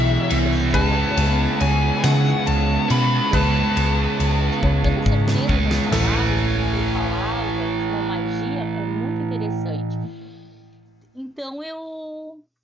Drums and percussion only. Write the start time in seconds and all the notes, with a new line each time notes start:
0.30 ride
0.74 kick, ride
1.17 ride
1.60 ride
2.04 snare, ride
2.47 ride
2.90 ride
3.33 kick, ride
3.77 ride
4.20 ride
4.63 kick
4.84 kick
5.06 kick
5.28 snare
5.49 kick
5.71 snare
5.92 snare, floor tom, crash